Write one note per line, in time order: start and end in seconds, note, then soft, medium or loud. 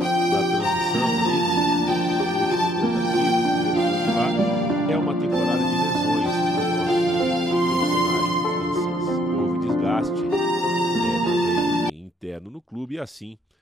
0.01 0.19 F3 medium
0.01 0.60 G5 loud
0.32 0.62 G4 medium
0.63 0.81 F3 medium
0.63 1.26 A#5 loud
0.94 1.24 A#3 medium
1.26 1.56 F3 medium
1.26 1.89 A5 loud
1.57 1.75 D4 medium
1.89 2.06 F3 medium
1.89 2.52 G5 loud
2.20 2.50 G4 medium
2.51 2.69 F3 medium
2.51 2.74 A5 loud
2.75 2.82 A5 medium
2.83 3.12 A#3 medium
2.83 3.77 G5 loud
3.14 3.43 F3 medium
3.45 3.63 D4 medium
3.76 3.94 F3 medium
3.76 4.35 F5 medium
4.07 4.37 A#3 medium
4.38 4.56 G3 medium
4.38 4.86 D5 medium
4.70 4.99 D4 loud
5.01 5.19 F3 medium
5.32 5.62 C4 medium
5.32 6.22 A5 loud
5.63 5.93 F3 medium
5.95 6.13 D4 medium
6.26 6.44 F3 medium
6.26 6.89 G5 loud
6.57 6.87 A4 medium
6.88 7.06 F3 medium
6.88 7.51 F5 medium
7.20 7.49 C4 medium
7.51 7.81 F3 medium
7.51 8.76 C6 loud
7.82 8.00 D4 medium
8.13 8.31 F3 medium
8.44 8.74 A4 medium
8.76 8.94 F3 medium
9.07 9.37 C4 medium
9.38 9.68 F3 medium
9.69 9.87 D4 medium
10.01 10.19 F3 medium
10.32 10.62 G4 medium
10.32 11.22 A#5 loud
10.64 10.81 F3 medium
10.95 11.24 A#3 medium
11.26 11.56 F3 medium
11.26 11.89 A5 loud
11.57 11.75 D4 medium